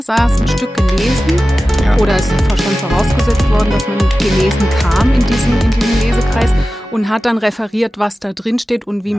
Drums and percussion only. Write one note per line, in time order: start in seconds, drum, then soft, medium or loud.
0.17 kick loud
0.17 closed hi-hat medium
0.37 closed hi-hat medium
0.58 closed hi-hat medium
0.78 kick loud
0.78 closed hi-hat medium
0.89 finger snap medium
0.98 snare loud
0.98 closed hi-hat medium
1.18 closed hi-hat medium
1.29 finger snap medium
1.38 closed hi-hat medium
1.49 closed hi-hat soft
1.58 finger snap medium
1.58 kick medium
1.58 open hi-hat loud
1.69 closed hi-hat medium
1.74 closed hi-hat medium
1.78 kick loud
1.78 closed hi-hat medium
1.99 closed hi-hat medium
2.19 closed hi-hat medium
2.39 kick loud
2.39 closed hi-hat medium
2.50 finger snap medium
2.59 snare loud
2.59 closed hi-hat medium
2.79 closed hi-hat medium
2.99 closed hi-hat medium
3.10 closed hi-hat soft
3.19 finger snap medium
3.19 kick medium
3.19 open hi-hat loud
3.30 closed hi-hat medium
3.35 closed hi-hat medium
3.39 kick loud
3.39 closed hi-hat medium
3.60 closed hi-hat medium
3.80 closed hi-hat medium
4.00 kick loud
4.00 closed hi-hat medium
4.11 finger snap medium
4.20 snare loud
4.20 closed hi-hat medium
4.40 closed hi-hat medium
4.51 finger snap medium
4.60 closed hi-hat medium
4.71 closed hi-hat soft
4.80 finger snap medium
4.80 kick medium
4.80 open hi-hat medium
4.91 closed hi-hat medium
4.96 closed hi-hat medium
5.01 kick loud
5.01 closed hi-hat medium
5.21 closed hi-hat medium
5.32 snare soft
5.41 closed hi-hat medium
5.61 kick loud
5.61 closed hi-hat soft
5.72 finger snap medium
5.81 snare loud
5.81 closed hi-hat medium
6.01 closed hi-hat medium
6.21 closed hi-hat medium
6.32 closed hi-hat soft
6.42 kick loud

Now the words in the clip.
saß, ein Stück gelesen ja. oder ist schon vorausgesetzt worden, dass man gelesen kam in diesen, in diesen Lesekreis und hat dann referiert, was da drin steht und wie ja.